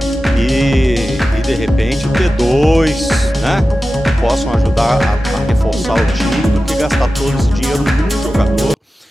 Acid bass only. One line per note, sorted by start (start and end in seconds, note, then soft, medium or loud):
0.01 0.15 C#4 medium
0.13 0.17 E4 medium
0.25 0.38 C#4 medium
0.37 0.41 C#3 loud
0.49 0.55 C#3 medium
0.61 0.74 C#3 loud
0.73 0.79 F#3 medium
0.85 0.88 G#3 medium
0.96 1.06 B3 medium
1.08 1.15 C#3 medium
1.20 1.24 C#3 medium
1.32 1.39 E4 medium
1.44 1.57 C#4 medium
1.56 1.60 E4 medium
1.68 1.81 C#4 medium
1.80 1.84 C#3 loud
1.92 1.98 C#3 medium
2.04 2.17 C#3 loud
2.16 2.22 F#3 medium
2.27 2.31 G#3 medium
2.39 2.49 B3 medium
2.51 2.58 C#3 medium
2.63 2.67 C#3 medium
2.75 2.82 E4 medium
2.87 3.00 C#4 medium
2.99 3.03 E4 medium
3.11 3.24 C#4 medium
3.23 3.27 C#3 loud
3.35 3.41 C#3 medium
3.46 3.60 C#3 loud
3.58 3.65 F#3 medium
3.70 3.74 G#3 medium
3.82 3.92 B3 medium
3.94 4.01 C#3 medium
4.06 4.10 C#3 medium
4.18 4.24 E4 medium
4.30 4.43 C#4 medium
4.42 4.46 E4 medium
4.54 4.67 C#4 medium
4.65 4.69 C#3 loud
4.77 4.84 C#3 medium
4.89 5.03 C#3 loud
5.01 5.08 F#3 medium
5.13 5.17 G#3 medium
5.25 5.35 B3 medium
5.37 5.43 C#3 medium
5.49 5.53 C#3 medium
5.61 5.74 E4 medium
5.73 5.82 E3 medium
5.85 5.91 B3 loud
5.96 6.10 E3 loud
6.08 6.15 C#4 medium
6.20 6.30 C#4 loud
6.32 6.36 C#3 medium
6.44 6.48 C#3 medium
6.56 6.63 E4 medium
6.68 6.81 C#4 medium
6.80 6.84 E4 medium
6.92 7.05 C#4 medium
7.04 7.08 C#3 loud
7.15 7.22 C#3 medium
7.27 7.41 C#3 loud
7.39 7.46 F#3 medium
7.51 7.55 G#3 medium
7.63 7.73 B3 medium
7.75 7.82 C#3 medium
7.87 7.91 C#3 medium
7.99 8.05 E4 medium
8.11 8.24 C#4 medium
8.23 8.27 E4 medium
8.34 8.48 C#4 medium
8.46 8.50 C#3 loud
8.58 8.65 C#3 medium
8.70 8.74 C#3 loud